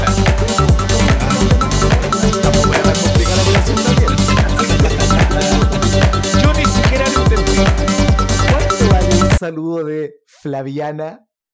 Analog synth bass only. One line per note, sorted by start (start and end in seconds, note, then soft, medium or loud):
0.07 0.13 G1 medium
0.17 0.24 G1 medium
0.38 0.44 G1 medium
0.58 0.65 D2 medium
0.79 0.85 G1 medium
0.89 0.96 G1 loud
1.00 1.06 G1 medium
1.20 1.26 G1 medium
1.41 1.47 G1 medium
1.61 1.68 G1 medium
1.71 1.78 G1 medium
1.82 1.88 G1 medium
2.02 2.09 G1 medium
2.23 2.29 G1 medium
2.43 2.50 G1 medium
2.54 2.60 G1 loud
2.64 2.70 G1 medium
2.84 2.91 G1 medium
3.05 3.11 G1 medium
3.25 3.32 G1 medium
3.36 3.42 G1 medium
3.46 3.52 G1 medium
3.67 3.73 G1 medium
3.87 3.94 D2 medium
4.08 4.14 G1 medium
4.18 4.24 G1 medium
4.28 4.35 G1 medium
4.49 4.55 G1 medium
4.69 4.76 G1 medium
4.90 4.96 G1 medium
5.00 5.07 G1 medium
5.10 5.17 G1 medium
5.31 5.37 G1 medium
5.52 5.58 G1 medium
5.72 5.79 G1 medium
5.82 5.89 G1 medium
5.93 5.99 G1 medium
6.13 6.20 G1 medium
6.34 6.40 G1 medium
6.54 6.61 G1 medium
6.65 6.71 G1 loud
6.75 6.81 G1 medium
6.95 7.02 G1 medium
7.16 7.22 D2 medium
7.36 7.43 G1 medium
7.47 7.53 G1 medium
7.57 7.63 G1 medium
7.78 7.84 G1 medium
7.98 8.05 G1 medium
8.19 8.25 G1 medium
8.29 8.35 G1 medium
8.39 8.46 G1 medium
8.60 8.66 G1 medium
8.80 8.87 G1 medium
9.01 9.07 G1 medium
9.11 9.18 G1 medium
9.21 9.28 G1 medium